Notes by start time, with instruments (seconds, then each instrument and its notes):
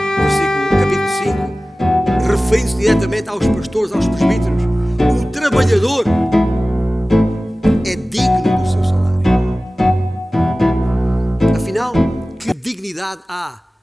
Already playing: bandoneon G4
0.17 double bass D2, nylon-string guitar D3 G3 B3 G4
0.71 double bass G1, nylon-string guitar D3 G3 B3 G4
1.24 double bass D2, nylon-string guitar D3 G3 B3 G4
1.79 double bass E2, nylon-string guitar B2 E3 G3 B3 F#4
2.06 double bass B1, nylon-string guitar B2 E3 G3 B3 F#4
2.86 double bass A1, nylon-string guitar E3 A3 C4 E4
3.40 double bass E1, nylon-string guitar E3 A3 C4 E4
3.93 double bass A#1, nylon-string guitar F#3 A#3 C#4 E4
4.20 double bass A#1, nylon-string guitar F#3 A#3 C#4 E4
4.98 double bass B1, nylon-string guitar B2 D3 B3 D4 F#4
5.51 double bass F#1, nylon-string guitar B2 D3 B3 D4 F#4
6.05 double bass E2, nylon-string guitar B2 E3 G#3 B3 E4
6.32 double bass B1, nylon-string guitar B2 E3 G#3 B3 E4
7.10 double bass A1, nylon-string guitar E3 A3 C4 E4
7.63 double bass E1, nylon-string guitar E3 A3 C4 E4
8.17 double bass B1, nylon-string guitar B2 F#3 B3 D#4 F#4
8.44 double bass F#1, nylon-string guitar B2 F#3 B3 D#4 F#4
9.24 double bass B1, nylon-string guitar B2 F#3 B3 D#4 F#4
9.78 double bass F#1, nylon-string guitar B2 F#3 B3 D#4 F#4
10.32 double bass E2, nylon-string guitar B2 E3 G3 B3 E4
10.59 double bass B1, nylon-string guitar B2 E3 G3 B3 E4
11.40 double bass A1, nylon-string guitar E3 A3 C4 E4
11.94 double bass E1, nylon-string guitar E3 A3 C4 E4
12.47 double bass D2, nylon-string guitar D3 A3 D4 F#4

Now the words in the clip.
versículo, capítulo 5, referindo-se diretamente aos pastores, aos presbíteros, o trabalhador é digno do seu salário. Afinal, que dignidade há